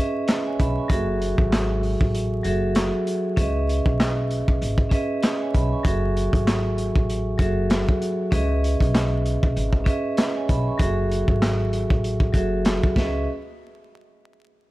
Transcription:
0.00 0.91 C#4 medium
0.00 0.90 G#4 medium
0.00 0.91 B4 medium
0.00 0.92 D#5 medium
0.00 0.59 E5 loud
0.28 snare loud
0.28 clap medium
0.28 closed hi-hat loud
0.46 0.58 C#5 medium
0.46 0.58 G#5 medium
0.59 0.76 B1 medium
0.59 0.77 E5 medium
0.59 0.77 B5 medium
0.59 kick medium
0.59 closed hi-hat medium
0.78 1.07 G#5 medium
0.78 1.07 C#6 medium
0.88 1.34 F#1 loud
0.88 2.04 F#3 medium
0.88 2.04 F#4 medium
0.88 2.04 G#4 medium
0.88 2.05 A4 medium
0.88 kick loud
0.88 closed hi-hat medium
0.92 2.06 E5 loud
1.22 closed hi-hat medium
1.38 1.94 G#1 medium
1.38 kick medium
1.53 snare loud
1.53 clap medium
1.53 closed hi-hat medium
1.83 open hi-hat soft
2.01 2.39 A1 medium
2.01 kick loud
2.15 closed hi-hat medium
2.43 2.89 F#1 medium
2.43 3.30 F#3 medium
2.43 3.30 F#4 medium
2.43 3.31 G#4 medium
2.43 3.31 A4 medium
2.43 closed hi-hat medium
2.47 3.32 E5 medium
2.75 snare loud
2.75 clap medium
2.75 closed hi-hat medium
3.07 closed hi-hat medium
3.36 3.81 C#2 loud
3.36 4.51 C#4 medium
3.36 4.52 G#4 medium
3.36 4.52 B4 medium
3.36 4.53 D#5 medium
3.36 kick loud
3.36 closed hi-hat medium
3.40 4.53 E5 medium
3.69 closed hi-hat medium
3.86 4.41 B1 medium
3.86 kick medium
4.00 snare loud
4.00 clap medium
4.00 closed hi-hat medium
4.31 closed hi-hat medium
4.48 4.59 B1 medium
4.48 kick loud
4.62 4.89 G#1 medium
4.62 closed hi-hat medium
4.78 kick medium
4.89 5.76 C#4 medium
4.89 5.77 G#4 medium
4.89 5.77 B4 medium
4.89 5.23 D#5 medium
4.89 kick medium
4.89 closed hi-hat medium
4.93 5.24 E5 medium
5.23 snare loud
5.23 clap medium
5.23 closed hi-hat medium
5.41 5.53 C#5 medium
5.41 5.53 G#5 medium
5.54 5.71 B1 medium
5.54 5.72 E5 medium
5.54 5.71 B5 medium
5.54 kick medium
5.54 closed hi-hat medium
5.72 6.02 G#5 medium
5.72 6.02 C#6 medium
5.83 6.29 F#1 loud
5.83 6.98 F#3 medium
5.83 6.99 F#4 medium
5.83 6.99 G#4 medium
5.83 7.00 A4 medium
5.83 kick loud
5.83 closed hi-hat loud
5.87 7.00 E5 loud
6.17 closed hi-hat medium
6.33 6.89 G#1 medium
6.33 kick medium
6.33 closed hi-hat medium
6.48 snare loud
6.48 clap medium
6.48 closed hi-hat medium
6.78 closed hi-hat medium
6.96 7.34 A1 medium
6.96 kick loud
7.10 closed hi-hat medium
7.38 7.83 F#1 medium
7.38 8.24 F#3 medium
7.38 8.25 F#4 medium
7.38 8.25 G#4 medium
7.38 8.26 A4 medium
7.38 kick medium
7.38 closed hi-hat medium
7.42 8.26 E5 medium
7.70 snare loud
7.70 clap medium
7.70 closed hi-hat medium
7.89 kick loud
8.02 closed hi-hat medium
8.31 8.76 C#2 loud
8.31 9.46 C#4 medium
8.31 9.46 G#4 medium
8.31 9.47 B4 medium
8.31 9.47 D#5 medium
8.31 kick loud
8.31 closed hi-hat loud
8.35 9.48 E5 medium
8.64 closed hi-hat medium
8.80 9.36 B1 medium
8.80 kick medium
8.80 closed hi-hat medium
8.95 snare loud
8.95 clap medium
8.95 closed hi-hat medium
9.26 closed hi-hat medium
9.43 9.54 B1 medium
9.43 kick loud
9.56 9.84 G#1 medium
9.56 closed hi-hat medium
9.73 kick medium
9.84 10.71 C#4 medium
9.84 10.72 G#4 medium
9.84 10.72 B4 medium
9.84 10.18 D#5 medium
9.84 kick medium
9.84 closed hi-hat medium
9.88 10.18 E5 loud
10.17 snare loud
10.17 clap medium
10.17 closed hi-hat loud
10.36 10.48 C#5 medium
10.36 10.48 G#5 medium
10.48 10.66 B1 medium
10.48 10.67 E5 medium
10.48 10.66 B5 medium
10.48 kick medium
10.48 closed hi-hat medium
10.67 10.97 G#5 medium
10.67 10.97 C#6 medium
10.78 11.24 F#1 loud
10.78 11.93 F#3 medium
10.78 11.94 F#4 medium
10.78 11.94 G#4 medium
10.78 11.95 A4 medium
10.78 kick loud
10.78 closed hi-hat medium
10.82 11.95 E5 loud
11.11 closed hi-hat medium
11.28 11.84 G#1 medium
11.28 kick medium
11.42 snare loud
11.42 clap medium
11.42 closed hi-hat medium
11.73 closed hi-hat medium
11.90 12.29 A1 medium
11.90 kick loud
12.04 closed hi-hat medium
12.20 kick medium
12.33 12.78 F#1 medium
12.33 12.95 F#3 medium
12.33 12.96 F#4 medium
12.33 12.95 G#4 medium
12.33 12.97 A4 medium
12.33 12.95 E5 medium
12.33 kick medium
12.33 closed hi-hat medium
12.65 snare loud
12.65 clap medium
12.65 closed hi-hat medium
12.83 kick loud
12.96 13.25 C#2 loud
12.96 13.25 C#4 medium
12.96 13.25 G#4 medium
12.96 13.25 B4 medium
12.96 13.25 D#5 medium
12.96 13.25 E5 medium
12.96 kick loud
12.96 snare medium

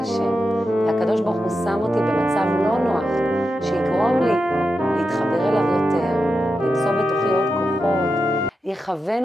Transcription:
0.07 0.36 G2 medium
0.07 0.65 A#3 medium
0.37 0.65 G2 medium
0.66 1.23 A2 medium
0.66 1.23 A3 medium
1.24 1.55 A2 medium
1.24 1.82 F3 medium
1.54 1.83 F2 medium
1.83 2.12 A#2 medium
1.83 2.72 D4 medium
2.12 2.25 F2 medium
2.12 2.43 D3 medium
2.41 2.70 G2 medium
2.41 2.70 F3 medium
2.71 3.00 F2 medium
2.71 3.31 G3 medium
2.71 3.00 A#3 medium
3.00 3.30 D#2 medium
3.00 3.59 C4 medium
3.30 3.44 G2 medium
3.60 3.89 F2 medium
3.60 3.92 D3 medium
3.60 4.21 C4 medium
3.90 4.19 G2 medium
3.90 4.19 D#3 medium
4.19 4.33 A2 medium
4.19 4.33 F3 medium
4.19 4.78 F4 medium
4.50 4.81 F2 medium
4.50 4.63 D3 medium
4.79 5.09 G2 medium
4.79 4.93 C3 medium
4.79 5.37 D#4 medium
5.09 5.38 A2 medium
5.09 5.38 C3 medium
5.38 5.68 A#2 medium
5.38 5.97 D3 medium
5.38 6.01 D4 medium
5.69 6.00 G2 medium
5.99 6.59 F2 medium
5.99 6.31 D3 medium
5.99 6.59 A#3 medium
6.29 6.59 A#2 medium
6.59 6.88 C3 medium
6.59 7.16 D#3 medium
6.59 7.46 G4 medium
6.59 7.77 D#5 medium
6.90 7.03 A#2 medium
7.20 7.34 A2 medium
7.20 7.79 C3 medium
7.50 7.80 G2 medium
7.50 7.80 D#4 medium
7.80 8.10 F2 medium
7.80 8.39 D3 medium
7.80 8.39 F4 medium
7.80 8.49 F5 medium
8.11 8.42 A2 medium
8.40 8.49 G2 medium
8.40 8.49 C3 medium
8.40 8.49 F4 medium

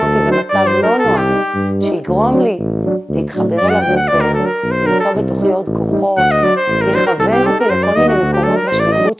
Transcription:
0.00 0.30 D2 loud
0.00 0.31 A4 medium
0.27 0.37 F#3 medium
0.27 0.38 D4 medium
0.32 0.40 C5 medium
0.50 0.81 G2 medium
0.50 0.68 D5 loud
0.67 0.82 C5 medium
0.79 0.89 F#3 soft
0.79 0.89 D4 medium
0.79 0.98 A#4 medium
0.99 1.19 A4 loud
1.05 1.33 C2 loud
1.17 1.71 G4 medium
1.30 1.40 G3 medium
1.30 1.40 D#4 medium
1.54 1.83 G2 medium
1.81 1.91 G3 medium
1.81 1.92 D#4 medium
2.07 2.35 D2 medium
2.32 2.43 F#3 medium
2.32 2.43 D4 medium
2.58 2.87 A1 loud
2.85 2.95 F#3 medium
2.85 2.95 D4 medium
3.09 3.23 D2 medium
3.35 3.59 A2 medium
3.35 3.46 F#3 medium
3.35 3.45 D4 medium
3.58 3.84 F#2 medium
3.58 3.71 D5 medium
3.70 3.83 F#5 medium
3.82 3.96 G5 loud
3.86 4.10 D2 medium
3.86 3.98 F#3 medium
3.86 3.96 D4 soft
3.96 4.09 F#5 medium
4.08 4.22 D5 loud
4.12 4.41 D2 medium
4.21 4.33 A#4 medium
4.34 4.47 D4 medium
4.34 4.47 A4 medium
4.38 4.48 F#3 medium
4.46 4.73 A#4 medium
4.63 4.91 B1 medium
4.71 4.88 C5 medium
4.87 5.00 F#3 medium
4.87 4.99 D4 medium
4.87 5.00 A#4 medium
5.00 5.12 A4 medium
5.15 5.43 C2 medium
5.40 5.50 G3 medium
5.40 5.50 D#4 medium
5.67 5.95 A1 loud
5.90 6.02 G3 medium
5.90 6.01 D#4 medium
6.17 6.45 D2 medium
6.17 6.33 F#5 loud
6.31 6.45 D#5 medium
6.41 6.53 F#3 medium
6.41 6.52 D4 medium
6.41 6.57 D5 loud
6.57 6.83 C5 medium
6.68 6.96 A1 loud
6.82 6.97 A#4 medium
6.94 7.04 F#3 medium
6.94 7.04 D4 medium
6.94 7.06 C5 loud
7.07 7.12 A#4 medium
7.19 7.47 C2 loud
7.19 7.26 A4 loud
7.33 7.48 G4 medium
7.44 7.55 G3 medium
7.44 7.56 D#4 medium
7.44 7.59 A4 medium
7.60 7.71 A#4 medium
7.70 7.93 F#2 medium
7.70 7.85 C5 medium
7.83 7.97 D5 medium
7.96 8.19 D#2 medium
7.96 8.06 G3 soft
7.96 8.06 D#4 medium
7.96 8.08 D#5 loud
8.08 8.32 F#4 medium
8.22 8.50 D2 loud
8.33 8.45 G4 medium
8.44 8.57 F#3 medium
8.44 8.57 D4 medium
8.44 8.58 A4 medium
8.56 8.69 A#4 medium
8.68 8.99 A1 loud
8.68 8.81 C5 medium
8.80 8.93 D5 medium
8.92 9.09 D#5 medium
8.98 9.08 F#3 medium
8.98 9.08 D4 medium

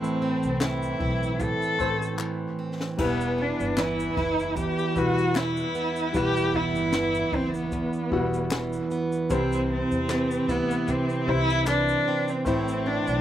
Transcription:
0.00 0.32 A1 medium
0.00 1.38 A2 medium
0.00 0.61 E3 medium
0.00 0.90 A3 medium
0.00 0.21 C4 medium
0.00 0.64 C4 medium
0.00 0.90 E4 medium
0.00 1.00 E4 medium
0.00 0.91 C5 medium
0.00 shaker medium
0.22 2.58 C4 medium
0.43 0.91 C2 medium
0.43 shaker soft
0.60 2.19 E3 medium
0.60 1.44 E4 medium
0.60 snare loud
0.60 clap medium
0.60 shaker medium
0.83 shaker medium
1.00 1.51 B1 medium
1.00 2.99 E4 medium
1.00 kick loud
1.23 shaker medium
1.40 2.98 A2 medium
1.40 2.20 A4 medium
1.40 kick medium
1.40 shaker medium
1.62 shaker soft
1.79 2.45 A1 medium
1.79 2.60 A3 medium
1.79 2.60 E4 medium
1.79 2.61 C5 medium
1.79 kick medium
1.79 shaker soft
2.02 shaker medium
2.19 3.78 E3 medium
2.19 clap medium
2.59 3.07 C4 medium
2.81 snare medium
2.97 3.49 E1 medium
2.97 4.55 E2 medium
2.97 4.06 G3 medium
2.97 4.07 E4 medium
2.97 4.17 E4 medium
2.97 4.07 B4 medium
2.97 kick loud
2.97 crash medium
3.02 3.42 B3 loud
3.21 shaker medium
3.38 5.74 B3 medium
3.38 3.81 D4 medium
3.60 4.07 G1 medium
3.60 shaker medium
3.77 5.36 E3 medium
3.77 4.57 E4 medium
3.77 snare loud
3.77 clap medium
3.77 shaker medium
4.00 shaker medium
4.17 4.67 F#1 medium
4.17 6.15 E4 medium
4.17 kick loud
4.17 snare soft
4.39 shaker medium
4.57 6.14 E2 medium
4.57 5.00 G4 medium
4.57 kick medium
4.57 shaker medium
4.78 shaker soft
4.95 5.61 E1 medium
4.95 5.76 G3 medium
4.95 5.77 E4 medium
4.95 5.39 F#4 loud
4.95 5.77 B4 medium
4.95 kick medium
4.95 shaker soft
5.18 shaker medium
5.35 6.94 E3 medium
5.35 6.18 E4 loud
5.35 snare loud
5.35 clap medium
5.35 shaker medium
5.57 shaker soft
5.75 6.53 B3 medium
5.75 shaker soft
5.96 shaker medium
6.13 6.76 E1 medium
6.13 7.72 E2 medium
6.13 7.22 G3 medium
6.13 7.23 E4 medium
6.13 7.33 E4 medium
6.13 6.57 G4 loud
6.13 7.23 B4 medium
6.13 kick loud
6.13 shaker medium
6.36 shaker medium
6.54 8.90 B3 medium
6.54 7.37 E4 loud
6.54 kick medium
6.75 7.23 G1 medium
6.75 shaker soft
6.92 8.52 E3 medium
6.92 snare loud
6.92 clap medium
6.92 shaker medium
7.14 shaker medium
7.32 7.83 F#1 medium
7.32 7.56 C4 medium
7.32 9.31 E4 medium
7.32 kick loud
7.54 8.88 B3 medium
7.54 shaker medium
7.72 9.39 E2 medium
7.72 kick medium
7.72 shaker medium
7.93 shaker soft
8.10 8.77 E1 medium
8.10 8.92 G3 medium
8.10 8.93 E4 medium
8.10 8.93 F#4 medium
8.10 kick medium
8.34 shaker medium
8.50 10.09 E3 medium
8.50 snare loud
8.50 clap medium
8.50 shaker medium
8.73 shaker medium
8.91 9.39 B3 medium
8.91 shaker soft
9.12 shaker soft
9.29 9.80 C2 loud
9.29 10.87 C3 medium
9.29 10.38 G3 medium
9.29 9.68 C4 loud
9.29 10.39 E4 medium
9.29 10.49 E4 medium
9.29 10.39 C5 medium
9.29 kick medium
9.29 shaker medium
9.52 shaker medium
9.72 10.52 C4 loud
9.91 10.38 E2 medium
9.91 shaker soft
10.09 11.67 E3 medium
10.09 snare loud
10.09 clap medium
10.09 shaker medium
10.31 shaker medium
10.48 10.99 D2 medium
10.48 10.91 B3 medium
10.48 12.47 E4 medium
10.48 kick medium
10.48 shaker medium
10.71 shaker medium
10.88 12.46 C3 medium
10.88 11.30 C4 medium
10.88 kick medium
10.88 shaker medium
11.09 shaker soft
11.27 11.92 C2 medium
11.27 12.08 G3 medium
11.27 12.08 E4 medium
11.27 11.68 E4 loud
11.27 12.09 C5 medium
11.27 kick medium
11.50 shaker medium
11.66 13.21 E3 medium
11.66 12.31 D4 loud
11.66 snare loud
11.66 clap medium
11.66 shaker medium
11.88 shaker soft
12.08 12.86 C4 medium
12.28 12.47 C4 medium
12.28 shaker medium
12.45 12.96 A1 loud
12.45 13.21 A2 medium
12.45 13.21 A3 medium
12.45 12.88 C4 medium
12.45 13.21 E4 medium
12.45 13.21 C5 medium
12.45 kick loud
12.45 shaker medium
12.68 shaker medium
12.86 13.21 C4 medium
12.86 13.21 D4 loud
13.07 13.21 B1 medium
13.07 shaker medium

